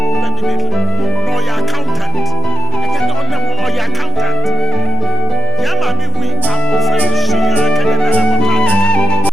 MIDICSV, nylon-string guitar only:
0, 0, Header, 1, 2, 480
1, 0, Start_track
1, 0, Tempo, 573614
1, 597, Time_signature, 2, 2, 24, 8
1, 3955, Tempo, 566572
1, 7822, End_track
2, 0, Start_track
2, 0, Title_t, "Nylon-string guitar"
2, 0, Program_c, 0, 24
2, 0, Note_on_c, 0, 50, 49
2, 0, Note_on_c, 0, 57, 38
2, 0, Note_on_c, 0, 62, 37
2, 0, Note_on_c, 0, 66, 42
2, 99, Note_off_c, 0, 50, 0
2, 107, Note_on_c, 0, 45, 55
2, 256, Note_off_c, 0, 57, 0
2, 258, Note_off_c, 0, 62, 0
2, 258, Note_off_c, 0, 66, 0
2, 346, Note_on_c, 0, 57, 41
2, 351, Note_on_c, 0, 62, 36
2, 356, Note_on_c, 0, 66, 44
2, 543, Note_off_c, 0, 57, 0
2, 545, Note_off_c, 0, 62, 0
2, 549, Note_off_c, 0, 66, 0
2, 578, Note_off_c, 0, 45, 0
2, 595, Note_on_c, 0, 43, 52
2, 819, Note_on_c, 0, 59, 39
2, 824, Note_on_c, 0, 62, 36
2, 830, Note_on_c, 0, 67, 40
2, 1063, Note_off_c, 0, 43, 0
2, 1065, Note_on_c, 0, 50, 54
2, 1211, Note_off_c, 0, 59, 0
2, 1214, Note_off_c, 0, 62, 0
2, 1218, Note_off_c, 0, 67, 0
2, 1306, Note_on_c, 0, 59, 41
2, 1309, Note_on_c, 0, 62, 32
2, 1313, Note_on_c, 0, 67, 39
2, 1503, Note_off_c, 0, 59, 0
2, 1505, Note_off_c, 0, 62, 0
2, 1508, Note_off_c, 0, 67, 0
2, 1538, Note_off_c, 0, 50, 0
2, 1550, Note_on_c, 0, 40, 52
2, 1786, Note_on_c, 0, 59, 39
2, 1791, Note_on_c, 0, 64, 35
2, 1796, Note_on_c, 0, 67, 44
2, 2020, Note_off_c, 0, 40, 0
2, 2037, Note_on_c, 0, 47, 51
2, 2176, Note_off_c, 0, 59, 0
2, 2177, Note_off_c, 0, 64, 0
2, 2181, Note_off_c, 0, 67, 0
2, 2269, Note_on_c, 0, 59, 38
2, 2272, Note_on_c, 0, 64, 37
2, 2279, Note_on_c, 0, 67, 42
2, 2465, Note_off_c, 0, 64, 0
2, 2466, Note_off_c, 0, 59, 0
2, 2471, Note_off_c, 0, 67, 0
2, 2498, Note_off_c, 0, 47, 0
2, 2508, Note_on_c, 0, 47, 48
2, 2752, Note_on_c, 0, 59, 41
2, 2757, Note_on_c, 0, 62, 38
2, 2760, Note_on_c, 0, 66, 45
2, 2978, Note_off_c, 0, 47, 0
2, 2998, Note_on_c, 0, 42, 55
2, 3138, Note_off_c, 0, 59, 0
2, 3140, Note_off_c, 0, 62, 0
2, 3142, Note_off_c, 0, 66, 0
2, 3241, Note_on_c, 0, 59, 38
2, 3243, Note_on_c, 0, 62, 37
2, 3246, Note_on_c, 0, 66, 43
2, 3431, Note_off_c, 0, 59, 0
2, 3431, Note_off_c, 0, 62, 0
2, 3434, Note_off_c, 0, 66, 0
2, 3462, Note_off_c, 0, 42, 0
2, 3477, Note_on_c, 0, 50, 50
2, 3718, Note_on_c, 0, 57, 41
2, 3723, Note_on_c, 0, 62, 38
2, 3727, Note_on_c, 0, 66, 43
2, 3940, Note_off_c, 0, 50, 0
2, 3968, Note_on_c, 0, 45, 57
2, 4101, Note_off_c, 0, 57, 0
2, 4104, Note_off_c, 0, 62, 0
2, 4105, Note_off_c, 0, 66, 0
2, 4203, Note_on_c, 0, 57, 38
2, 4207, Note_on_c, 0, 62, 37
2, 4208, Note_on_c, 0, 66, 44
2, 4394, Note_off_c, 0, 57, 0
2, 4395, Note_off_c, 0, 62, 0
2, 4396, Note_off_c, 0, 66, 0
2, 4429, Note_off_c, 0, 45, 0
2, 4443, Note_on_c, 0, 47, 47
2, 4676, Note_on_c, 0, 59, 41
2, 4681, Note_on_c, 0, 62, 36
2, 4686, Note_on_c, 0, 66, 47
2, 4908, Note_off_c, 0, 47, 0
2, 4923, Note_on_c, 0, 42, 53
2, 5063, Note_off_c, 0, 59, 0
2, 5064, Note_off_c, 0, 62, 0
2, 5068, Note_off_c, 0, 66, 0
2, 5155, Note_on_c, 0, 59, 41
2, 5160, Note_on_c, 0, 62, 37
2, 5164, Note_on_c, 0, 66, 45
2, 5349, Note_off_c, 0, 59, 0
2, 5353, Note_off_c, 0, 62, 0
2, 5354, Note_off_c, 0, 66, 0
2, 5388, Note_off_c, 0, 42, 0
2, 5411, Note_on_c, 0, 50, 58
2, 5646, Note_on_c, 0, 57, 43
2, 5653, Note_on_c, 0, 62, 44
2, 5658, Note_on_c, 0, 66, 52
2, 5872, Note_off_c, 0, 50, 0
2, 5880, Note_on_c, 0, 45, 60
2, 6028, Note_off_c, 0, 57, 0
2, 6033, Note_off_c, 0, 62, 0
2, 6034, Note_off_c, 0, 66, 0
2, 6118, Note_on_c, 0, 57, 48
2, 6126, Note_on_c, 0, 62, 44
2, 6126, Note_on_c, 0, 66, 53
2, 6345, Note_off_c, 0, 45, 0
2, 6357, Note_on_c, 0, 50, 58
2, 6502, Note_off_c, 0, 57, 0
2, 6506, Note_off_c, 0, 66, 0
2, 6507, Note_off_c, 0, 62, 0
2, 6594, Note_on_c, 0, 57, 49
2, 6600, Note_on_c, 0, 62, 44
2, 6605, Note_on_c, 0, 66, 51
2, 6823, Note_off_c, 0, 50, 0
2, 6832, Note_on_c, 0, 45, 67
2, 6979, Note_off_c, 0, 57, 0
2, 6982, Note_off_c, 0, 62, 0
2, 6986, Note_off_c, 0, 66, 0
2, 7057, Note_on_c, 0, 57, 48
2, 7063, Note_on_c, 0, 62, 42
2, 7066, Note_on_c, 0, 66, 51
2, 7257, Note_off_c, 0, 57, 0
2, 7260, Note_off_c, 0, 62, 0
2, 7261, Note_off_c, 0, 66, 0
2, 7299, Note_off_c, 0, 45, 0
2, 7307, Note_on_c, 0, 43, 58
2, 7536, Note_on_c, 0, 59, 46
2, 7540, Note_on_c, 0, 67, 54
2, 7543, Note_on_c, 0, 62, 47
2, 7775, Note_off_c, 0, 43, 0
2, 7776, Note_on_c, 0, 50, 63
2, 7822, Note_off_c, 0, 50, 0
2, 7822, Note_off_c, 0, 59, 0
2, 7822, Note_off_c, 0, 62, 0
2, 7822, Note_off_c, 0, 67, 0
2, 7822, End_track
0, 0, End_of_file